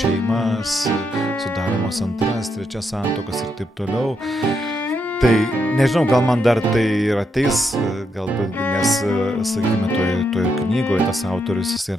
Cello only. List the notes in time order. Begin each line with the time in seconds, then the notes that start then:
0.06 A#3
0.60 D4
1.14 C#4
1.69 B3
1.96 A3
4.18 D#4
4.44 D4
4.97 F4
5.51 D#4
6.07 D4
6.36 C4
8.53 C#4
9.08 B3
9.35 A3
9.88 C4
10.16 A#3
10.45 A3
10.72 C4
10.98 A#3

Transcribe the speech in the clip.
šeimas, mm. sudaromos antras, trečias santokas ir taip toliau. Tai nežinau, gal man dar tai ir ateis, e, galbūt, nes, e, sakykime, toje to ir knygoje tas autorius jisai